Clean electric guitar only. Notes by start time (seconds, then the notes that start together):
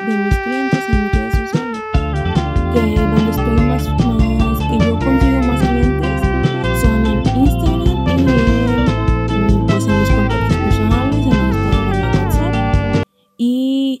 1.94 F4
2.25 A4
2.36 G4
2.76 F4
3.17 A4
3.37 G4
3.58 F4
3.79 A4
3.99 G4
4.20 F4
4.40 G4
4.60 A4
4.81 A4
5.01 F4
5.21 F4
5.52 A4
5.63 G4
6.03 F4
6.44 A4
6.64 G4
6.85 F4
7.05 A4
7.26 G4
7.46 F4
7.66 G4
7.87 A4
8.07 A4
8.27 G4
8.47 C5
8.78 D5
8.88 C5
9.29 A4
9.69 C5
9.90 A4
10.10 G4
10.30 A4
10.51 G4
10.71 F4
10.91 G4
11.12 A4
11.32 A4
11.52 G4
11.72 G4
12.03 A#4
12.13 A4
12.54 G4
12.94 A#4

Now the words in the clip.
de mis clientes en mis redes sociales. Que donde estoy más, más, que yo consigo más clientes son en Instagram y en, mm, pues en mis contactos personales, en los estados de mi WhatsApp. Y